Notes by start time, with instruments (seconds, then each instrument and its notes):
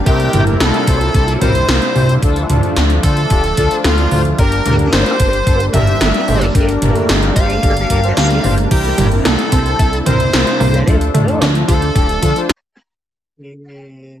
Already playing: analog synth pad G3 D4
0.06 analog synth bass C2, analog synth pad C3 A#3 E4, analog polysynth C4 E4 A#4, lead electric guitar G4, digital synth lead G5, kick, closed hi-hat
0.20 closed hi-hat
0.33 analog synth bass G1, analog polysynth C4 E4 A#4, closed hi-hat, mid tom
0.47 analog polysynth C4 E4 A#4, closed hi-hat
0.60 analog synth bass C2, analog polysynth C4 E4 A#4, lead electric guitar A4, digital synth lead A5, snare, closed hi-hat
0.74 closed hi-hat
0.87 analog synth bass C2, analog polysynth C4 E4 C5, kick, closed hi-hat
1.01 closed hi-hat
1.14 analog synth bass C2, analog polysynth C4 E4 A4, kick, closed hi-hat
1.28 closed hi-hat
1.41 analog synth bass C2, analog polysynth C4 E4 A#4, lead electric guitar C5, digital synth lead C6, kick, closed hi-hat, mid tom
1.55 analog polysynth C4 E4 C5, closed hi-hat
1.69 analog synth bass C2, analog polysynth C4 E4 A#4, snare, closed hi-hat
1.82 closed hi-hat
1.95 analog synth bass C2, analog polysynth C4 E4 C5, mid tom, open hi-hat
2.09 closed hi-hat
2.22 analog synth bass D2, analog synth pad F3 A3 D4, analog polysynth D4 F4 A4, kick, closed hi-hat
2.36 closed hi-hat
2.50 analog synth bass D2, analog polysynth D4 F4 A4, closed hi-hat, mid tom
2.63 analog polysynth D4 F4 A4, closed hi-hat
2.76 analog synth bass D2, analog polysynth D4 F4 A4, snare, closed hi-hat
2.90 closed hi-hat
3.03 analog synth bass D2, analog polysynth D4 F4 C5, lead electric guitar A4, digital synth lead A5, kick, closed hi-hat
3.17 closed hi-hat
3.30 analog synth bass D1, analog polysynth D4 F4 G4, kick, closed hi-hat
3.44 closed hi-hat
3.57 analog synth bass D2, analog polysynth D4 F4 A4, kick, closed hi-hat
3.71 analog polysynth D4 F4 C5, closed hi-hat
3.84 analog synth bass D2, analog polysynth D4 F4 A4, lead electric guitar F4, digital synth lead F5, snare, closed hi-hat
3.98 closed hi-hat
4.11 analog synth bass D2, analog polysynth D4 F4 C5, mid tom, open hi-hat
4.25 closed hi-hat
4.38 analog synth bass G1, analog synth pad G3 A#3, analog polysynth D4 G4 A#4, lead electric guitar A#4, digital synth lead A#5, kick, closed hi-hat
4.52 closed hi-hat
4.66 analog synth bass D2, analog polysynth D4 G4 A#4, closed hi-hat, mid tom
4.79 analog polysynth D4 G4 A#4, closed hi-hat
4.93 analog synth bass G1, analog polysynth D4, lead electric guitar C5, digital synth lead C6, snare, closed hi-hat
5.06 closed hi-hat
5.20 analog synth bass G1, analog polysynth D4 G4 C5, kick, closed hi-hat
5.33 closed hi-hat
5.47 analog synth bass G1, analog polysynth D4 G4 A4, kick, closed hi-hat
5.60 closed hi-hat
5.74 analog synth bass G1, analog polysynth D4 G4 A#4, lead electric guitar E5, digital synth lead E6, kick, closed hi-hat, mid tom
5.87 analog polysynth D4 G4 C5, closed hi-hat
6.01 analog synth bass G1, analog polysynth D4 G4 A#4, snare, closed hi-hat
6.14 closed hi-hat
6.28 analog synth bass G1, analog polysynth D4 G4 C5, mid tom, open hi-hat
6.42 closed hi-hat
6.55 analog synth bass G1, analog polysynth D4 G4 A#4, kick, closed hi-hat
6.69 closed hi-hat
6.82 analog synth bass G1, analog polysynth D4 G4 A#4, closed hi-hat, mid tom
6.95 analog polysynth D4 G4 A#4, closed hi-hat
7.09 analog synth bass G1, analog polysynth D4 G4 A#4, snare, closed hi-hat
7.23 closed hi-hat
7.36 analog synth bass G1, analog polysynth D4 G4 C5, lead electric guitar F5, digital synth lead F6, kick, closed hi-hat
7.50 closed hi-hat
7.63 analog synth bass G1, analog polysynth D4 G4 A4, kick, closed hi-hat
7.77 closed hi-hat
7.90 analog synth bass G1, analog polysynth D4 G4 A#4, kick, closed hi-hat
8.04 analog polysynth D4 G4 C5, closed hi-hat
8.17 analog synth bass D2, analog polysynth D4 G4 A#4, lead electric guitar F5, digital synth lead F6, snare, closed hi-hat
8.30 snare, closed hi-hat
8.44 analog synth bass G1, analog polysynth D4 G4 C5, mid tom, open hi-hat
8.58 closed hi-hat
8.71 analog synth bass C2, analog synth pad C3 E4, synth arpeggio sound E3, analog polysynth C4 E4 A#4, lead electric guitar G4, digital synth lead G5, kick, closed hi-hat, crash
8.85 closed hi-hat
8.98 analog synth bass G1, synth arpeggio sound G3, analog polysynth C4 E4 A#4, closed hi-hat, mid tom
9.12 analog polysynth C4 E4 A#4, closed hi-hat
9.25 analog synth bass C2, synth arpeggio sound A#3, analog polysynth C4 A#4, lead electric guitar A4, digital synth lead A5, snare, closed hi-hat
9.39 closed hi-hat
9.52 analog synth bass C2, synth arpeggio sound C4, analog polysynth C4 E4 C5, kick, closed hi-hat
9.66 closed hi-hat
9.79 analog synth bass C2, analog polysynth C4 E4 A4, synth arpeggio sound E4, kick, closed hi-hat
9.93 closed hi-hat
10.06 analog synth bass C2, synth arpeggio sound E3, analog polysynth C4 E4 A#4, lead electric guitar C5, digital synth lead C6, kick, closed hi-hat, mid tom
10.20 analog polysynth C4 E4 C5, closed hi-hat
10.33 analog synth bass C2, synth arpeggio sound G3, analog polysynth C4 E4 A#4, snare, closed hi-hat
10.47 closed hi-hat
10.60 analog synth bass C2, synth arpeggio sound A#3, analog polysynth C4 E4 C5, mid tom, open hi-hat
10.74 closed hi-hat
10.87 analog synth bass D2, synth arpeggio sound F3, analog synth pad F3 A3, analog polysynth D4 F4 A4, kick, closed hi-hat
11.01 closed hi-hat
11.14 analog synth bass D2, synth arpeggio sound A3, analog polysynth D4 F4 A4, closed hi-hat, mid tom
11.28 analog polysynth D4 F4 A4, closed hi-hat
11.41 analog synth bass D2, synth arpeggio sound D4, analog polysynth D4 F4 A4, snare, closed hi-hat
11.55 closed hi-hat
11.68 analog synth bass D2, analog polysynth D4 F4 C5, synth arpeggio sound F4, lead electric guitar A4, digital synth lead A5, kick, closed hi-hat
11.82 closed hi-hat
11.95 analog synth bass D1, analog polysynth D4 F4 G4, synth arpeggio sound A4, kick, closed hi-hat
12.09 closed hi-hat
12.22 analog synth bass D2, synth arpeggio sound F3, analog polysynth D4 F4 A4, kick, closed hi-hat
12.36 analog polysynth D4 F4 C5, closed hi-hat
12.49 digital synth lead F5, snare, closed hi-hat